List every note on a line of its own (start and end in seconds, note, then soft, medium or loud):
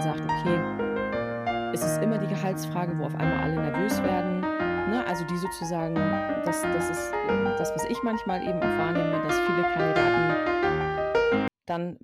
0.00 0.10 D#3 soft
0.00 0.42 A#3 soft
0.00 0.42 D#4 soft
0.12 0.45 D#3 medium
0.29 0.46 A#5 medium
0.46 0.78 G#2 soft
0.46 1.10 C4 soft
0.46 1.10 F4 soft
0.46 0.66 C5 medium
0.79 1.13 G#2 soft
0.79 0.96 A#4 medium
0.96 1.13 C5 medium
1.12 1.46 A#2 soft
1.12 1.79 A#3 soft
1.12 1.79 F4 soft
1.12 1.44 D5 medium
1.47 1.81 A#2 soft
1.47 1.68 F5 medium
1.81 2.16 D#3 soft
1.81 3.19 A#3 soft
1.81 3.19 D#4 soft
1.81 2.88 D#5 medium
2.17 2.51 D#3 soft
2.53 2.87 D#3 soft
2.88 3.22 D#3 soft
3.22 3.40 D#2 medium
3.22 3.43 C4 medium
3.40 3.58 G5 soft
3.57 3.74 A#3 medium
3.57 3.75 D#5 soft
3.74 3.91 C4 medium
3.74 3.91 A#5 soft
3.91 4.08 G2 soft
3.91 3.98 D4 medium
3.97 4.05 C4 medium
4.04 4.38 D4 medium
4.08 4.26 G5 soft
4.26 4.44 D5 soft
4.43 4.60 D#4 medium
4.43 4.60 A#5 soft
4.59 4.77 F2 soft
4.59 5.58 F4 medium
4.78 4.95 G#5 soft
4.95 5.12 D5 soft
5.12 5.29 A#5 soft
5.28 5.45 C6 soft
5.45 5.63 A#5 soft
5.62 5.80 G#5 soft
5.79 5.96 D5 soft
5.96 6.13 G2 medium
5.96 6.26 D#4 medium
6.13 6.30 G5 soft
6.29 6.46 D4 medium
6.29 6.47 D#5 soft
6.47 6.63 D#4 medium
6.47 6.64 A#5 soft
6.63 6.80 F2 medium
6.63 7.13 F4 medium
6.80 6.98 G#5 soft
6.97 7.14 D5 soft
7.13 7.30 G#4 medium
7.13 7.30 A#5 soft
7.29 7.46 G2 medium
7.29 8.25 A#4 medium
7.45 7.64 G5 soft
7.62 7.80 D#5 soft
7.79 7.97 A#5 soft
7.95 8.12 C6 soft
8.13 8.31 A#5 soft
8.29 8.47 G5 soft
8.47 8.63 D#5 soft
8.62 8.79 G#2 medium
8.62 8.92 F4 medium
8.80 8.97 F5 medium
8.95 9.13 D4 medium
8.95 9.14 D#5 soft
9.13 9.30 D#4 medium
9.13 9.31 C6 soft
9.29 9.80 F4 medium
9.29 9.47 D6 soft
9.46 9.64 C6 medium
9.63 9.81 F5 medium
9.79 9.97 G4 medium
9.79 9.97 D#5 medium
9.96 10.13 A#2 medium
9.96 10.30 F4 loud
10.14 10.31 G#5 medium
10.29 10.47 D#4 medium
10.29 10.48 D5 soft
10.46 10.64 F4 medium
10.46 10.64 C6 medium
10.63 10.80 D#2 medium
10.63 11.11 G4 medium
10.81 10.99 G5 medium
10.98 11.16 D#5 medium
11.15 11.32 A#4 loud
11.15 11.32 A#5 medium
11.32 11.48 G#2 medium
11.32 11.48 C4 medium